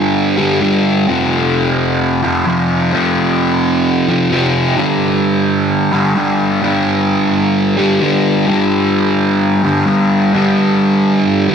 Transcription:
0.00 0.36 G2 medium
0.00 0.37 D3 medium
0.00 0.36 G3 medium
0.37 0.59 G2 medium
0.37 0.60 D3 medium
0.37 0.59 G3 medium
0.60 1.05 G2 medium
0.60 1.06 D3 medium
0.60 1.07 G3 medium
1.07 2.22 F2 medium
1.07 2.22 C3 medium
1.07 2.21 F3 loud
2.23 2.44 F2 medium
2.23 2.46 C3 medium
2.23 2.45 F3 medium
2.45 2.91 F2 medium
2.45 2.92 C3 medium
2.45 2.92 F3 medium
2.92 4.06 F2 medium
2.92 4.07 C3 medium
2.92 4.07 F3 loud
4.08 4.29 F2 medium
4.08 4.30 C3 medium
4.08 4.30 F3 medium
4.30 4.76 F2 medium
4.30 4.76 C3 medium
4.30 4.77 F3 medium
4.77 5.94 G2 medium
4.77 5.92 D3 medium
4.77 5.92 G3 loud
5.92 6.15 G2 medium
5.92 6.15 D3 medium
5.92 6.18 G3 medium
6.15 6.61 G2 medium
6.15 6.62 D3 medium
6.15 6.64 G3 medium
6.61 7.79 G2 medium
6.61 7.77 D3 medium
6.61 7.77 G3 loud
7.78 8.00 G2 medium
7.78 8.00 D3 medium
7.78 8.03 G3 medium
8.01 8.47 G2 medium
8.01 8.47 D3 medium
8.01 8.49 G3 medium
8.47 9.65 G2 medium
8.47 9.63 D3 loud
8.47 9.63 G3 loud
9.64 9.85 G2 medium
9.64 9.86 D3 medium
9.64 9.88 G3 medium
9.86 10.33 G2 medium
9.86 10.32 D3 medium
9.86 10.35 G3 medium
10.33 11.51 G2 medium
10.33 11.48 D3 medium
10.33 11.48 G3 medium
11.48 11.54 G2 medium
11.48 11.54 D3 medium
11.48 11.54 G3 medium

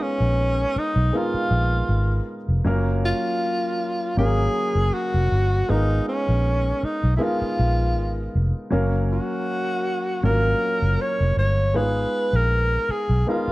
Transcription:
0.00 0.84 G#3 medium
0.00 0.84 B3 medium
0.00 0.80 C#4 medium
0.00 0.85 D#4 medium
0.00 0.85 F4 medium
0.00 0.85 A#4 medium
0.20 0.64 A#1 medium
0.76 1.19 D#4 medium
0.76 muted fingered electric bass stroke soft
0.96 1.10 B1 medium
1.13 2.35 G#3 medium
1.13 2.35 B3 medium
1.13 2.36 D#4 medium
1.13 2.36 F4 medium
1.13 2.36 A#4 medium
1.17 2.30 F4 medium
1.34 muted fingered electric bass stroke soft
1.51 1.81 A#1 medium
1.89 2.19 G#1 medium
2.48 2.62 F1 medium
2.65 3.11 F#1 medium
2.65 3.87 F#3 medium
2.65 3.87 A#3 medium
2.65 3.87 C#4 medium
2.65 3.88 F4 medium
2.65 3.88 A#4 medium
3.05 4.14 F4 loud
4.17 4.47 G#1 medium
4.17 5.39 F#3 medium
4.17 5.39 A#3 medium
4.17 5.39 C#4 medium
4.17 4.95 G#4 loud
4.17 5.40 A#4 medium
4.17 5.40 F5 medium
4.75 4.89 F#1 medium
4.94 5.71 F#4 medium
5.14 5.28 F1 medium
5.32 5.61 G1 medium
5.69 5.99 G#1 medium
5.69 6.90 G#3 medium
5.69 6.90 B3 medium
5.69 6.07 D#4 medium
5.69 6.91 D#4 medium
5.69 6.91 F4 medium
5.69 6.91 A#4 medium
6.08 6.86 C#4 medium
6.29 6.72 A#1 medium
6.83 7.15 D#4 medium
6.83 muted fingered electric bass stroke soft
7.04 7.17 B1 medium
7.16 8.41 G#3 medium
7.16 8.41 B3 medium
7.16 8.41 D#4 medium
7.16 7.25 E4 medium
7.20 8.42 F4 medium
7.20 8.36 F4 medium
7.20 8.42 A#4 medium
7.42 muted fingered electric bass stroke soft
7.59 7.98 A#1 medium
7.98 8.27 G#1 medium
8.35 8.51 F1 medium
8.71 9.18 F#1 medium
8.71 9.93 F#3 medium
8.71 9.93 A#3 medium
8.71 9.93 C#4 medium
8.71 9.94 A#4 medium
8.71 9.94 F5 medium
9.12 10.21 F#4 medium
10.23 10.53 G#1 medium
10.23 11.45 F#3 medium
10.23 11.45 A#3 medium
10.23 11.45 C#4 medium
10.23 11.46 F4 medium
10.23 11.03 A#4 medium
10.23 11.46 A#4 medium
10.82 10.96 F#1 medium
11.01 11.38 C#5 loud
11.21 11.34 F1 medium
11.37 11.75 G1 medium
11.37 11.78 C#5 medium
11.74 12.05 G#1 medium
11.74 12.96 G#3 medium
11.74 12.96 B3 medium
11.74 12.97 D#4 medium
11.74 12.97 F4 medium
11.74 12.97 G#4 medium
11.74 12.37 B4 loud
12.33 12.77 A#1 medium
12.33 12.93 A#4 medium
12.89 13.28 G#4 medium
12.89 muted fingered electric bass stroke soft
13.09 13.23 B1 medium
13.27 13.51 G#3 medium
13.27 13.51 B3 medium
13.27 13.51 D#4 medium
13.27 13.51 F4 medium
13.27 13.51 A#4 medium
13.48 muted fingered electric bass stroke soft

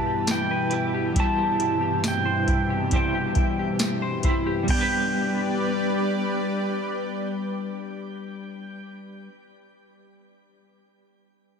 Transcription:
0.00 1.12 G2 medium
0.00 4.64 B2 medium
0.00 0.29 E3 medium
0.00 2.89 E3 medium
0.00 4.65 E3 medium
0.00 1.11 G3 medium
0.00 1.16 G3 loud
0.00 0.73 E4 medium
0.00 0.71 G4 medium
0.00 0.51 B4 medium
0.00 0.69 B4 medium
0.00 1.12 B4 loud
0.00 0.32 A5 loud
0.06 0.94 G4 medium
0.27 3.79 E3 medium
0.27 1.19 G5 loud
0.27 snare loud
0.27 closed hi-hat medium
0.27 tambourine medium
0.51 2.25 B4 medium
0.70 1.59 E4 medium
0.70 1.16 E4 medium
0.70 1.16 G4 medium
0.70 1.15 B4 medium
0.70 closed hi-hat medium
0.94 1.37 G4 medium
1.14 4.65 G2 medium
1.14 4.65 C3 medium
1.14 4.64 G3 loud
1.14 2.92 G3 medium
1.14 2.91 E4 medium
1.14 kick loud
1.14 closed hi-hat medium
1.18 2.93 G4 medium
1.18 2.93 C5 loud
1.18 2.08 A5 loud
1.37 1.80 G4 medium
1.60 2.46 E4 medium
1.60 closed hi-hat medium
1.81 2.70 G4 medium
2.04 snare loud
2.04 closed hi-hat medium
2.04 tambourine medium
2.08 2.95 G5 loud
2.25 4.01 C5 medium
2.47 3.36 E4 medium
2.47 kick medium
2.47 closed hi-hat medium
2.70 3.14 G4 medium
2.91 4.63 G3 medium
2.91 4.24 E4 medium
2.91 4.25 G4 medium
2.91 4.23 C5 medium
2.91 kick loud
2.91 closed hi-hat medium
2.96 4.22 G5 medium
3.15 3.59 G4 medium
3.35 4.24 E4 medium
3.35 kick loud
3.35 closed hi-hat medium
3.59 4.46 G4 medium
3.79 snare loud
3.79 closed hi-hat medium
3.79 tambourine medium
4.02 4.77 C5 medium
4.23 4.74 E4 medium
4.23 4.69 G4 medium
4.23 4.68 C5 medium
4.23 kick medium
4.23 closed hi-hat medium
4.27 4.70 E4 medium
4.46 4.78 G4 medium
4.63 9.27 G3 medium
4.63 9.28 G3 medium
4.68 8.97 G3 medium
4.68 9.33 B3 medium
4.68 8.98 G4 medium
4.68 8.97 B4 medium
4.68 8.98 D5 loud
4.68 8.98 G5 loud
4.68 kick loud
4.68 crash medium
4.73 9.36 D4 loud
4.73 9.38 D4 medium
4.73 9.40 G4 loud
4.78 9.42 G4 medium
4.78 9.44 B4 loud
4.83 9.47 B4 medium

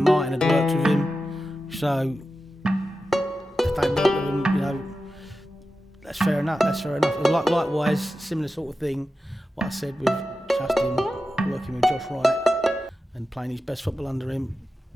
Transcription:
0.01 taiko high soft
0.06 0.43 F#4 medium
0.41 3.10 E3 medium
0.49 1.72 E4 medium
0.85 taiko rim medium
0.85 taiko high medium
1.74 taiko high soft
2.66 taiko rim medium
2.66 taiko high medium
3.12 3.54 C#5 medium
3.12 taiko high soft
3.59 3.79 B4 medium
3.83 3.95 B4 medium
3.97 6.59 G3 medium
3.97 4.02 B4 medium
4.05 4.88 G4 medium
4.46 taiko rim medium
4.46 taiko high medium
6.21 taiko rim medium
6.21 taiko high medium
6.61 7.00 E5 loud
6.61 taiko high soft
7.03 7.22 C#5 loud
7.25 7.44 C#5 loud
7.47 8.26 B4 medium
7.86 taiko rim medium
7.86 taiko high medium
9.61 taiko rim medium
9.61 taiko high medium
10.06 10.48 E5 loud
10.06 taiko high soft
10.50 10.66 C#5 medium
10.70 10.74 E5 medium
10.77 10.96 C#5 medium
10.98 11.37 B4 medium
11.38 taiko rim medium
11.38 taiko high medium
11.83 12.23 F#5 loud
12.25 12.45 E5 loud
12.46 12.61 E5 medium
12.64 12.89 C#5 medium
12.64 12.70 E5 medium

